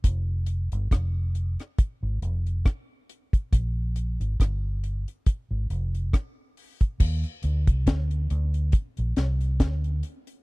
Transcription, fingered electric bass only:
X:1
M:4/4
L:1/16
Q:"Swing 16ths" 1/4=69
K:Bbmix
V:1 name="Fingered electric bass" clef=bass
F,,,3 G,,, F,,,3 z2 A,,, F,,,2 z4 | B,,,3 A,,, G,,,3 z2 A,,, F,,,2 z4 | E,, z D,, C,, D,,2 D,,2 z B,,, C,,2 D,,2 z2 |]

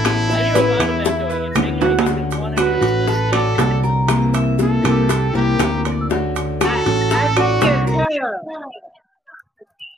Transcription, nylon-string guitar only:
X:1
M:4/4
L:1/8
Q:1/4=119
K:D
V:1 name="Nylon-string guitar"
[E,B,CE] [B,CE] [E,B,CE] [B,CE] z2 [E,B,CE] [B,CE] | [D,A,CF]2 [D,A,CF] [A,CF] z [A,CF] [D,A,CF]2 | [=C,E,_B,=CE]2 [E,B,CE] [E,B,CE] z [E,B,CE] [E,B,CE]2 | [D,A,CF]2 [D,A,CF] [A,CF] z [A,CF] [D,A,CF]2 |]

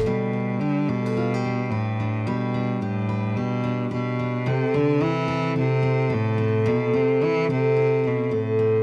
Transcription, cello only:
X:1
M:4/4
L:1/16
Q:"Swing 16ths" 1/4=109
K:G
V:1 name="Cello" clef=bass
B,,4 D,2 B,,6 A,,4 | B,,4 A,,4 B,,4 B,,4 | C,2 D,2 E,4 C,4 A,,4 | B,,2 C,2 E,2 C,4 B,,3/2 B,,/2 A,,4 |]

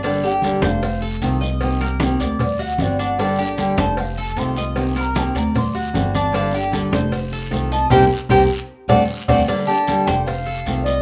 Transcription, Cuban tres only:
X:1
M:4/4
L:1/8
Q:1/4=152
K:Gm
V:1 name="Cuban tres"
D G2 c2 A2 e- | e B2 d2 ^F2 D | D G2 c2 A2 e- | e B2 d2 ^F2 D |
D G2 c2 A2 e | [GBc] z [GBc] z2 [Acd] z [Acd] | D G2 c2 A2 e |]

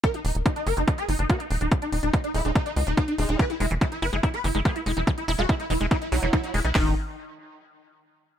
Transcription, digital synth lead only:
X:1
M:4/4
L:1/16
Q:1/4=143
K:Ebphr
V:1 name="Digital synth lead"
B E E z E E B E E A E E G E E E | z E E E E E F E E E E E E E E E | =B =E E z E E B E E B E E A E E E | z =E E G E E E E E E E E E E E E |
E2 z12 z2 |]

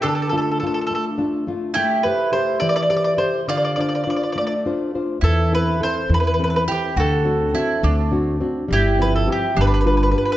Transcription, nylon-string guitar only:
X:1
M:6/8
L:1/8
Q:3/8=69
K:Ddor
V:1 name="Nylon-string guitar"
D, [A,DF] [A,DF] A, [A,DF] [A,DF] | A, [GAc] [GAc] E, [GAc] [GAc] | D, [DFc] [DFc] A, [DFc] [DFc] | E, [CEA] [CEA] E, [CEA] [CEA] |
D, [CD^F] [CDF] A, [CDF] [CDF] | G, [F,CG] [CFG] G, [FGB] [FGB] |]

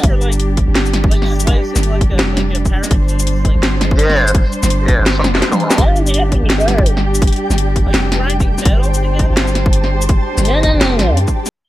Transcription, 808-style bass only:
X:1
M:4/4
L:1/16
Q:"Swing 16ths" 1/4=167
K:Cdor
V:1 name="808-style bass" clef=bass
G,,,6- G,,, G,,,8- G,,,- | G,,, z2 G,,,4 G,,,8- G,,, | G,,,6- G,,, G,,,8- G,,,- | G,,, z2 G,,,4 G,,,3 F,,,2 z4 |
G,,,6- G,,, G,,,8- G,,,- | G,,, z2 G,,,4 G,,, F,,,6- F,,, z | G,,,6- G,,, G,,,8- G,,,- | G,,, z2 G,,,4 G,,, F,,,2 B,,, G,,2 z3 |]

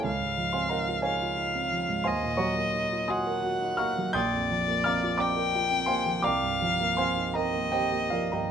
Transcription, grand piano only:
X:1
M:6/8
L:1/16
Q:3/8=58
K:Db
V:1 name="Grand piano"
[Adfa]3 [cfac'] [Begb]2 [Adfa]6 | [K:Bbmix] [cfac']2 [_d_gb_d']4 [eac'e']4 [fbd'f']2 | [gc'e'g']4 [fbd'f']2 [dgbd']4 [cfac']2 | [dgbd']4 [cfac']2 [Begb]2 [Gceg]2 [FBdf] [Begb] |]
V:2 name="Grand piano"
D,, A,, F, C E F E F E C F, A,, | [K:Bbmix] E,, B,, _G, B, E F _G B G E B, G, | B,,, F,, F, B, C F C B F C B, F, | C,, G,, F, B, C E C B, C B, F, G,, |]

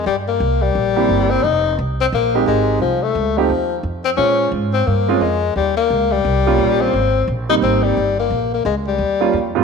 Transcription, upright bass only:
X:1
M:4/4
L:1/8
Q:"Swing" 1/4=175
K:Fm
V:1 name="Upright bass" clef=bass
G,,2 C,,2 B,,,2 G,,,2 | F,,,2 C,,2 B,,,2 A,,,2 | C,,2 D,,2 E,,2 F,,2 | B,,2 A,,2 G,,2 F,,2 |
E,,2 D,,2 C,,2 B,,,2 | A,,,2 B,,,2 A,,,2 G,,,2 | B,,,2 D,,2 E,,2 F,,2 |]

